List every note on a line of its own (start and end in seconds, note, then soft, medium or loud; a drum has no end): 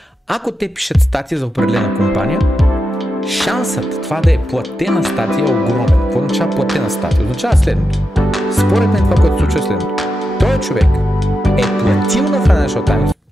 0.95 kick loud
0.95 closed hi-hat medium
1.36 closed hi-hat medium
1.58 1.94 G3 medium
1.58 1.94 C4 medium
1.58 1.94 D4 medium
1.58 1.94 E4 medium
1.58 1.95 B4 loud
1.58 closed hi-hat soft
1.77 clap loud
1.77 closed hi-hat medium
1.99 2.55 G3 medium
1.99 2.55 C4 medium
1.99 2.55 D4 medium
1.99 2.55 E4 medium
1.99 2.56 C5 loud
2.18 closed hi-hat medium
2.41 kick medium
2.41 closed hi-hat medium
2.58 4.82 G3 medium
2.58 4.82 C4 medium
2.58 4.82 D4 medium
2.58 4.83 E4 medium
2.58 4.83 A4 medium
2.58 kick loud
2.58 closed hi-hat medium
3.01 closed hi-hat medium
3.23 closed hi-hat medium
3.41 clap loud
3.41 closed hi-hat medium
3.64 closed hi-hat soft
3.83 closed hi-hat medium
4.05 closed hi-hat medium
4.24 kick loud
4.24 closed hi-hat medium
4.65 closed hi-hat medium
4.87 5.23 G3 medium
4.87 5.23 C4 medium
4.87 5.23 D4 medium
4.87 5.23 E4 medium
4.87 5.23 D5 loud
4.87 closed hi-hat medium
5.06 clap loud
5.06 closed hi-hat medium
5.27 6.24 G3 medium
5.27 6.24 C4 medium
5.27 6.25 D4 medium
5.27 6.25 E4 medium
5.27 6.26 B4 loud
5.47 closed hi-hat medium
5.70 closed hi-hat soft
5.88 kick loud
5.88 closed hi-hat medium
6.29 7.09 G3 medium
6.29 7.09 C4 medium
6.29 7.09 D4 medium
6.29 7.09 E4 medium
6.29 7.10 A4 medium
6.29 closed hi-hat medium
6.52 closed hi-hat medium
6.70 clap loud
6.70 closed hi-hat medium
6.93 closed hi-hat soft
7.11 kick medium
7.11 closed hi-hat medium
7.34 closed hi-hat soft
7.52 8.03 G1 medium
7.52 13.12 A4 medium
7.52 13.12 F#5 medium
7.52 13.12 B5 medium
7.52 kick loud
7.52 closed hi-hat medium
7.93 closed hi-hat medium
8.15 8.28 G1 medium
8.15 8.51 G3 medium
8.15 8.52 B3 medium
8.15 8.52 D4 medium
8.15 8.52 F#4 medium
8.15 8.52 A4 loud
8.15 closed hi-hat medium
8.34 clap loud
8.34 closed hi-hat medium
8.57 9.16 G2 medium
8.57 9.12 G3 medium
8.57 9.12 B3 medium
8.57 9.12 D4 medium
8.57 9.13 F#4 medium
8.57 9.13 B4 loud
8.76 closed hi-hat medium
8.98 kick medium
8.98 closed hi-hat medium
9.15 9.31 D2 loud
9.15 11.39 G3 medium
9.15 11.39 B3 medium
9.15 11.39 D4 medium
9.15 11.40 F#4 medium
9.15 11.40 A4 medium
9.15 kick loud
9.15 closed hi-hat medium
9.39 9.52 D2 medium
9.58 closed hi-hat medium
9.80 closed hi-hat medium
9.99 clap loud
9.99 closed hi-hat medium
10.21 closed hi-hat soft
10.40 10.55 G1 medium
10.40 closed hi-hat medium
10.63 closed hi-hat soft
10.81 11.32 G1 medium
10.81 kick loud
10.81 closed hi-hat medium
11.22 closed hi-hat medium
11.44 11.57 G1 medium
11.44 11.80 G3 medium
11.44 11.80 B3 medium
11.44 11.80 D4 medium
11.44 11.81 F#4 medium
11.44 11.81 D5 loud
11.44 closed hi-hat medium
11.63 clap loud
11.63 closed hi-hat medium
11.84 11.98 G2 medium
11.84 12.81 G3 loud
11.84 12.82 B3 medium
11.84 12.82 D4 medium
11.84 12.83 F#4 medium
11.84 12.83 A4 loud
12.05 closed hi-hat medium
12.27 closed hi-hat soft
12.45 12.60 D2 medium
12.45 kick loud
12.45 closed hi-hat medium
12.68 closed hi-hat soft
12.85 13.12 G1 loud
12.85 13.12 G3 medium
12.85 13.12 B3 medium
12.85 13.12 D4 medium
12.85 13.12 F#4 medium
12.85 13.12 A4 medium
12.85 closed hi-hat medium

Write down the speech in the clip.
ако те пишат статия за определена компания, шансът това да е платена статия е огромен. Какво означава платена статия? Означава следното. Според мен това, което се случва е следното. Той човек е платил на Financial Times